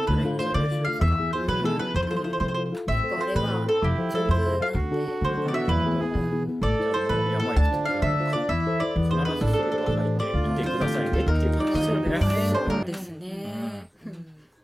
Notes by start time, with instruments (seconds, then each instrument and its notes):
0.07 upright bass D2, nylon-string guitar D3, mandolin B4
0.24 nylon-string guitar A3 D4 F4
0.39 nylon-string guitar A3 D4 F4, mandolin C5
0.54 upright bass D3, nylon-string guitar A3, mandolin D5
0.70 nylon-string guitar A3 D4 F4
0.85 nylon-string guitar A3 D4 F4, mandolin F5
1.01 upright bass E2, nylon-string guitar E3, mandolin E5
1.19 nylon-string guitar B3 E4 G#4
1.33 nylon-string guitar B3 E4 G#4, mandolin C5
1.48 nylon-string guitar B2, upright bass E3, mandolin B4
1.64 nylon-string guitar B3 E4 G#4, mandolin A4
1.79 nylon-string guitar B3 E4 G#4, mandolin B4
1.94 upright bass F2, nylon-string guitar F3, mandolin C5
2.02 mandolin C5
2.10 nylon-string guitar E4 F4 A4, mandolin C5
2.16 mandolin C5
2.24 nylon-string guitar E4 F4 A4, mandolin C5
2.33 mandolin C5
2.40 nylon-string guitar C3, upright bass F3, mandolin C5
2.48 mandolin C5
2.54 nylon-string guitar E4 F4 A4, mandolin C5
2.72 nylon-string guitar E4 F4 A4
2.87 upright bass A1, nylon-string guitar A3, accordion C4, mandolin E5
3.03 nylon-string guitar A4 B4 C5
3.18 nylon-string guitar A4 B4 C5, mandolin C5
3.35 upright bass A2, nylon-string guitar E3, mandolin B4
3.51 nylon-string guitar A4 B4 C5
3.66 nylon-string guitar A4 B4 C5, mandolin A4
3.82 upright bass F1, nylon-string guitar F3, accordion E4, mandolin G4
3.98 nylon-string guitar F3 A4 C5
4.14 nylon-string guitar F3 A4 C5, mandolin A4
4.28 upright bass F2, nylon-string guitar C3, mandolin C5
4.45 nylon-string guitar F4 A4 C5
4.59 accordion F4, nylon-string guitar F4 A4 C5, mandolin F5
4.74 upright bass D2, nylon-string guitar D3, accordion F#4
4.91 nylon-string guitar D4 F#4 A4
5.07 nylon-string guitar D4 F#4 A4
5.21 upright bass D3, nylon-string guitar A3, mandolin C5
5.37 nylon-string guitar D4 F#4 A4
5.48 mandolin D5
5.53 nylon-string guitar D4 F#4 A4, mandolin E5
5.68 upright bass E2, nylon-string guitar E3, accordion E4, mandolin B4
5.85 nylon-string guitar B3 E4 G#4
6.00 nylon-string guitar B3 E4 G#4, accordion G#4
6.15 nylon-string guitar B2, upright bass E3
6.32 nylon-string guitar B3 E4 G#4
6.48 nylon-string guitar B3 E4 G#4
6.62 upright bass A1, nylon-string guitar A3, accordion A4, mandolin D5
6.79 nylon-string guitar E4 A4 C5
6.94 nylon-string guitar E4 A4 C5, mandolin C5
7.09 upright bass A2, nylon-string guitar E3, mandolin B4
7.26 nylon-string guitar E4 A4 C5
7.40 nylon-string guitar E4 A4 C5, mandolin A4
7.56 upright bass D2, nylon-string guitar D3, accordion D4, mandolin A5
7.71 nylon-string guitar D4 F4 C5
7.85 nylon-string guitar D4 F4, mandolin F5
7.90 nylon-string guitar C5
8.02 upright bass D3, nylon-string guitar A3, mandolin E5
8.19 nylon-string guitar D4 F4 C5
8.33 nylon-string guitar D4 F4 C5, mandolin D5
8.49 upright bass E2, nylon-string guitar E3, accordion E4, mandolin E5
8.66 nylon-string guitar E4 A4 C5
8.80 nylon-string guitar E4 A4 C5, mandolin D5
8.95 upright bass E2, nylon-string guitar E3, accordion B3
9.11 nylon-string guitar D4 E4 G#4, mandolin C5
9.25 nylon-string guitar D4 E4 G#4, mandolin B4
9.41 upright bass A1, nylon-string guitar A3, accordion D4, mandolin A4
9.47 mandolin A4
9.53 mandolin A4
9.59 nylon-string guitar G4 A4 C5
9.63 mandolin A4
9.72 nylon-string guitar G4 A4 C5, mandolin A4
9.78 mandolin A4
9.86 upright bass A2, nylon-string guitar E3, mandolin A4
10.04 nylon-string guitar G4 A4 C5
10.15 accordion B3 C4
10.20 nylon-string guitar G4 A4 C5, mandolin D5
10.33 upright bass D2, nylon-string guitar D3, accordion F4
10.49 nylon-string guitar C4 D4 F4
10.66 nylon-string guitar C4 D4 F4, mandolin C5
10.81 upright bass D3, nylon-string guitar A3, mandolin G4
10.98 nylon-string guitar C4 D4 F4
11.12 upright bass D2, nylon-string guitar C4 D4 F4, mandolin A4
11.26 upright bass D#2, nylon-string guitar D#3, accordion D#4, mandolin A#4
11.45 nylon-string guitar D#4 F4 G4
11.60 nylon-string guitar D#4 F4 G4, mandolin D5
11.74 upright bass D#3, nylon-string guitar A#3, mandolin D#5
11.92 nylon-string guitar D#4 F4 G4
12.06 upright bass D#3, nylon-string guitar D#4 F4 G4
12.21 upright bass G2, nylon-string guitar G3, accordion D4, mandolin D5
12.37 nylon-string guitar G4 A4 A#4
12.51 nylon-string guitar G4 A4 A#4, mandolin C5
12.66 nylon-string guitar D3, upright bass G3, mandolin A#4